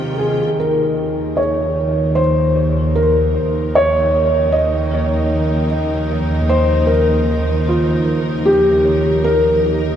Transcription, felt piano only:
0.18 0.57 G#4 medium
0.60 1.39 A#4 medium
1.37 2.18 C#5 medium
2.15 2.97 C5 medium
2.95 3.76 A#4 medium
3.75 4.55 C#5 medium
4.52 5.66 D#5 medium
6.49 6.89 C5 medium
6.86 7.68 A#4 medium
7.68 8.48 F4 medium
8.45 9.26 G4 medium
9.24 9.96 A#4 loud

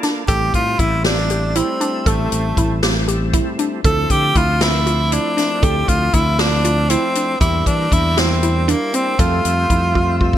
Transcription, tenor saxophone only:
0.28 0.52 G4 loud
0.55 0.81 F4 medium
0.79 1.05 E4 medium
1.05 1.58 D4 medium
1.57 2.09 C4 medium
2.08 2.84 A3 medium
3.86 4.13 A4 medium
4.11 4.39 G4 loud
4.37 4.64 F4 medium
4.62 5.14 E4 medium
5.13 5.65 D4 medium
5.64 5.90 G4 medium
5.89 6.16 F4 medium
6.14 6.41 E4 medium
6.39 6.91 D4 medium
6.89 7.40 C4 medium
7.41 7.68 E4 medium
7.67 7.94 D4 medium
7.93 8.20 E4 medium
8.19 8.71 C4 medium
8.70 8.97 A#3 medium
8.95 9.21 C4 medium
9.20 10.37 F4 medium

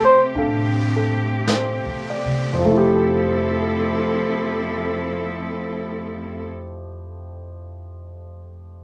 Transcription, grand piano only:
0.00 2.64 A3 soft
0.00 2.65 C4 soft
0.00 2.65 G4 soft
0.00 2.65 E5 soft
0.35 2.64 D4 soft
0.35 0.95 A4 soft
0.35 2.65 F5 soft
0.96 1.75 A4 soft
1.49 2.41 C5 soft
2.10 2.93 D5 soft
2.53 6.37 F2 soft
2.58 6.43 F3 soft
2.65 6.50 A3 soft
2.71 6.56 E4 soft
2.78 6.62 G4 medium

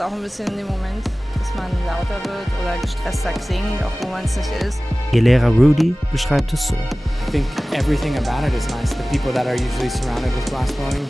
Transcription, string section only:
0.47 4.66 F4 medium
1.18 4.02 A#4 medium
1.18 5.58 G5 medium
2.85 4.66 D#5 medium
4.02 7.58 D#4 medium
4.36 5.58 A4 medium
4.73 8.22 C5 medium
5.77 10.98 A#4 medium
6.02 7.58 F#5 medium
7.58 10.98 F4 medium
7.95 10.98 G5 medium
9.54 10.98 D#5 medium

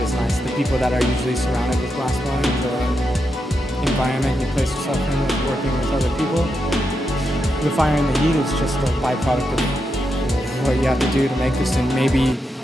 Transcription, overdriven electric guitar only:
0.11 0.20 B3 medium
0.29 0.38 B3 loud
0.47 0.56 B4 medium
0.65 0.79 B3 medium
0.83 0.92 B4 medium
1.01 1.10 D4 loud
1.37 1.46 B3 medium
1.55 1.63 B3 medium
1.73 1.86 B3 medium
1.90 1.99 B3 loud
2.08 2.21 B3 medium
2.26 2.35 F#4 medium
2.44 2.53 B3 loud
2.79 2.88 F#4 loud
2.97 3.06 B3 medium
3.15 3.24 B3 loud
3.33 3.42 B4 medium
3.51 3.64 B3 medium
3.69 3.78 B4 medium
3.86 3.95 D4 loud
4.22 4.31 B3 medium
4.40 4.49 B3 medium
4.58 4.71 F#3 medium
4.76 4.85 F#3 loud
4.94 5.07 F#3 medium
5.11 5.20 C#4 medium
5.29 5.38 F#3 loud
5.65 5.74 C#4 loud
5.83 5.92 F#3 medium
6.01 6.10 F#3 loud
6.19 6.28 F#4 medium
6.36 6.50 F#3 medium
6.54 6.63 F#4 medium
6.72 6.81 A3 loud
7.08 7.17 F#3 medium
7.26 7.35 F#3 medium
7.44 7.57 F#3 medium
7.62 7.71 F#3 loud
7.79 7.93 F#3 medium
7.97 8.06 C#4 medium
8.15 8.24 F#3 loud
8.51 8.60 C#4 loud
8.69 8.78 F#3 medium
8.86 8.95 F#3 loud
9.04 9.13 F#4 medium
9.22 9.36 F#3 medium
9.40 9.49 F#4 medium
9.58 9.67 A3 loud
9.94 10.03 F#3 medium
10.12 10.21 F#3 medium
10.29 10.43 B3 medium
10.47 10.56 B3 loud
10.65 10.79 B3 medium
10.83 10.92 F#4 medium
11.01 11.10 B3 loud
11.36 11.45 F#4 loud
11.54 11.63 B3 medium
11.72 11.81 B3 loud
11.90 11.99 B4 medium
12.08 12.21 B3 medium
12.26 12.32 B4 medium

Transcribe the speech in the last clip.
is nice. The people that are usually surrounded with glass blowing, the environment you place yourself in with working with other people. The fire and the heat is just a byproduct of what you have to do to make this and maybe